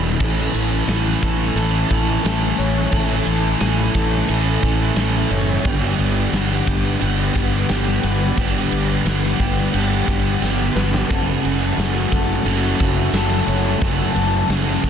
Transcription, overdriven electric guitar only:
0.00 0.19 E3 medium
0.00 0.19 G#3 medium
0.00 0.18 D4 medium
0.00 0.18 E4 medium
0.19 1.55 A2 medium
0.19 0.88 E3 medium
0.19 0.88 A3 loud
0.19 0.89 C#4 loud
0.19 0.90 A4 medium
0.88 1.55 E3 medium
0.88 1.55 A3 medium
0.88 1.56 C#4 medium
0.88 1.57 A4 medium
1.55 2.24 A2 medium
1.55 2.21 E3 loud
1.55 1.91 A3 medium
1.55 1.90 C#4 loud
1.55 1.88 A4 loud
1.89 2.23 A3 medium
1.89 2.24 C#4 medium
1.89 2.24 A4 medium
2.23 2.91 E3 medium
2.23 2.92 A3 medium
2.23 2.92 C#4 medium
2.23 2.93 A4 medium
2.91 3.94 A2 medium
2.91 3.58 E3 loud
2.91 3.59 A3 loud
2.91 3.60 C#4 loud
2.91 3.61 A4 loud
3.59 4.27 E3 medium
3.59 4.28 A3 medium
3.59 4.28 C#4 medium
3.59 4.29 A4 medium
4.27 4.96 A2 medium
4.27 4.94 E3 medium
4.27 4.64 A3 loud
4.27 4.62 C#4 loud
4.27 4.61 A4 loud
4.62 4.96 A3 medium
4.62 4.97 C#4 medium
4.62 4.98 A4 medium
4.96 5.63 E3 medium
4.96 5.63 A3 medium
4.96 5.64 C#4 medium
4.96 5.64 A4 medium
5.63 6.99 G2 medium
5.63 6.67 D3 loud
5.63 6.32 G3 loud
5.63 6.33 B3 loud
5.63 6.34 D4 loud
5.63 6.35 G4 loud
6.33 7.00 G3 medium
6.33 7.00 B3 medium
6.33 7.01 D4 medium
6.33 7.02 G4 medium
7.00 7.69 G2 medium
7.00 7.69 D3 loud
7.00 7.36 G3 medium
7.00 7.35 B3 medium
7.00 7.34 D4 medium
7.00 7.33 G4 loud
7.34 7.67 G3 medium
7.34 7.68 B3 medium
7.34 7.69 D4 medium
7.34 7.70 G4 medium
7.68 8.37 G3 medium
7.68 8.38 B3 medium
7.68 8.38 D4 medium
7.68 8.39 G4 medium
8.37 9.40 G2 medium
8.37 9.40 D3 loud
8.37 9.04 G3 medium
8.37 9.06 B3 medium
8.37 9.06 D4 loud
8.37 9.07 G4 loud
9.05 9.73 G3 medium
9.05 9.74 B3 medium
9.05 9.74 D4 medium
9.05 9.74 G4 medium
9.73 10.42 G2 medium
9.73 10.42 D3 loud
9.73 10.08 G3 loud
9.73 10.07 B3 medium
9.73 10.06 D4 loud
9.73 10.05 G4 medium
10.06 10.39 G3 medium
10.06 10.40 B3 medium
10.06 10.41 D4 medium
10.06 10.42 G4 medium
10.40 11.07 G3 medium
10.40 11.08 B3 medium
10.40 11.08 D4 medium
10.40 11.09 G4 medium
11.08 12.45 F#2 medium
11.08 12.12 C#3 loud
11.08 11.76 F#3 loud
11.08 11.77 A3 medium
11.08 11.78 C#4 loud
11.08 11.79 F#4 medium
11.77 12.45 F#3 medium
11.77 12.47 A3 medium
11.77 12.47 C#4 medium
11.77 12.47 F#4 medium
12.45 13.14 F#2 medium
12.45 13.14 C#3 medium
12.45 12.81 F#3 medium
12.45 12.81 A3 loud
12.45 12.79 C#4 medium
12.45 12.78 F#4 loud
12.79 13.12 F#3 medium
12.79 13.15 A3 medium
12.79 13.15 C#4 medium
12.79 13.15 F#4 medium
13.13 13.81 F#3 medium
13.13 13.83 A3 medium
13.13 13.83 C#4 medium
13.13 13.83 F#4 medium
13.81 14.83 F#2 loud
13.81 14.84 C#3 loud
13.81 14.48 F#3 loud
13.81 14.50 A3 loud
13.81 14.50 C#4 loud
13.81 14.51 F#4 loud
14.49 14.89 F#3 medium
14.49 14.89 A3 medium
14.49 14.89 C#4 medium
14.49 14.89 F#4 medium

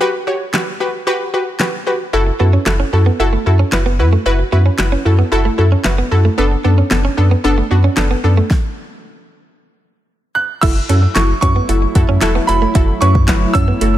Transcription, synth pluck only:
0.01 0.19 F#4 loud
0.01 0.19 G4 loud
0.01 0.19 B4 loud
0.27 0.45 F#4 medium
0.27 0.46 G4 medium
0.27 0.46 C#5 loud
0.54 0.72 F#4 medium
0.54 0.72 G4 medium
0.54 0.72 B4 loud
0.80 0.99 F#4 medium
0.80 0.99 G4 medium
0.80 0.99 B4 loud
1.07 1.25 F#4 loud
1.07 1.25 G4 loud
1.07 1.25 B4 loud
1.34 1.52 F#4 medium
1.34 1.52 G4 medium
1.34 1.52 B4 loud
1.60 1.78 F#4 medium
1.60 1.78 G4 medium
1.60 1.79 B4 loud
1.87 2.05 F#4 medium
1.87 2.05 G4 medium
1.87 2.05 B4 loud
2.13 2.31 E4 loud
2.13 2.31 F#4 loud
2.13 2.32 A4 loud
2.39 2.58 E4 medium
2.39 2.58 F#4 medium
2.39 2.58 A4 medium
2.66 2.84 E4 medium
2.66 2.85 F#4 medium
2.66 2.85 A4 loud
2.93 3.11 E4 medium
2.93 3.11 F#4 medium
2.93 3.11 A4 loud
3.20 3.38 E4 loud
3.20 3.38 F#4 loud
3.20 3.38 A4 loud
3.46 3.64 E4 medium
3.46 3.64 F#4 medium
3.46 3.65 A4 loud
3.73 3.91 E4 medium
3.73 3.91 F#4 medium
3.73 3.91 B4 medium
3.99 4.17 E4 medium
3.99 4.18 F#4 medium
3.99 4.18 B4 loud
4.26 4.44 E4 loud
4.26 4.44 F#4 loud
4.26 4.44 B4 loud
4.52 4.70 E4 medium
4.52 4.71 F#4 medium
4.52 4.71 B4 medium
4.79 4.97 E4 medium
4.79 4.97 F#4 medium
4.79 4.97 B4 loud
5.05 5.24 E4 medium
5.05 5.24 F#4 medium
5.05 5.24 A4 loud
5.32 5.50 E4 loud
5.32 5.50 F#4 loud
5.32 5.50 A4 loud
5.58 5.76 E4 medium
5.58 5.77 F#4 medium
5.58 5.77 A4 loud
5.85 6.03 E4 medium
5.85 6.03 F#4 medium
5.85 6.03 B4 medium
6.11 6.30 E4 medium
6.11 6.30 F#4 medium
6.11 6.30 A4 loud
6.38 6.56 B3 loud
6.38 6.56 D4 loud
6.38 6.56 A4 loud
6.64 6.83 B3 medium
6.64 6.83 D4 medium
6.64 6.83 A4 medium
6.91 7.09 B3 medium
6.91 7.09 D4 medium
6.91 7.09 A4 loud
7.17 7.36 B3 medium
7.17 7.36 D4 medium
7.17 7.36 A4 loud
7.44 7.62 B3 loud
7.44 7.62 D4 loud
7.44 7.63 A4 loud
7.71 7.89 B3 medium
7.71 7.89 D4 medium
7.71 7.89 F#4 loud
7.97 8.15 B3 medium
7.97 8.16 D4 medium
7.97 8.16 A4 loud
8.24 8.42 B3 medium
8.24 8.42 D4 medium
8.24 8.42 A4 loud
10.62 10.81 E4 loud
10.62 10.81 F#4 medium
10.62 10.81 A4 loud
10.89 11.07 E4 medium
10.89 11.08 F#4 medium
10.89 11.08 A4 medium
11.16 11.34 E4 medium
11.16 11.34 F#4 medium
11.16 11.34 A4 medium
11.42 11.61 E4 medium
11.42 11.61 F#4 medium
11.42 11.61 B4 medium
11.69 11.87 E4 medium
11.69 11.87 F#4 medium
11.69 11.87 A4 medium
11.95 12.14 E4 loud
11.95 12.14 F#4 medium
11.95 12.14 A4 loud
12.22 12.40 E4 loud
12.22 12.40 F#4 loud
12.22 12.40 A4 loud
12.49 12.67 E4 medium
12.49 12.67 F#4 medium
12.49 12.67 A4 medium
12.75 12.93 E4 medium
12.75 12.93 F#4 medium
12.75 12.94 A4 loud
13.02 13.20 E4 medium
13.02 13.20 F#4 medium
13.02 13.20 B4 medium
13.28 13.46 E4 medium
13.28 13.47 F#4 medium
13.28 13.47 B4 medium
13.55 13.73 E4 medium
13.55 13.73 F#4 medium
13.55 13.73 A4 medium
13.81 13.98 E4 medium
13.81 13.98 F#4 medium
13.81 13.98 A4 medium

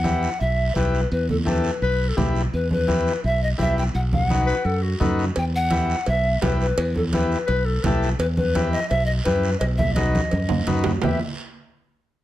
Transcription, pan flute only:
0.00 0.42 F#5 loud
0.40 0.77 E5 loud
0.75 1.11 B4 medium
1.12 1.28 B4 medium
1.30 1.36 A4 medium
1.47 1.80 B4 medium
2.54 2.70 B4 medium
2.72 3.21 B4 medium
3.25 3.41 E5 loud
3.43 3.49 D#5 medium
3.61 3.76 E5 loud
3.78 3.84 G5 loud
3.95 4.01 F#5 medium
4.14 4.26 F5 loud
4.26 4.80 F#5 loud
5.38 5.44 G5 loud
5.55 6.10 F#5 loud
6.08 6.42 E5 loud
6.42 6.59 B4 medium
6.61 6.93 B4 medium
6.96 7.02 A4 medium
7.14 7.47 B4 medium
8.20 8.26 B4 medium
8.37 8.70 B4 loud
8.72 8.88 D#5 loud
8.89 9.05 E5 loud
9.06 9.12 D#5 loud
9.24 9.58 B4 loud
9.59 9.65 D#5 medium
9.77 9.95 E5 loud
9.94 10.66 D#5 loud
11.03 11.20 E5 medium

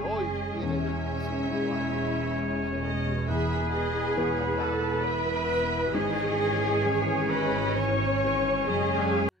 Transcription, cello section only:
0.00 0.63 G#4 medium
0.62 1.50 C#4 medium
1.52 2.85 E4 medium
3.28 4.57 G#4 loud
4.61 5.05 A4 medium
5.04 5.95 B4 loud
5.94 7.29 G#4 loud
7.30 7.77 B4 loud
7.76 8.69 C#5 loud
8.69 9.29 G#4 loud

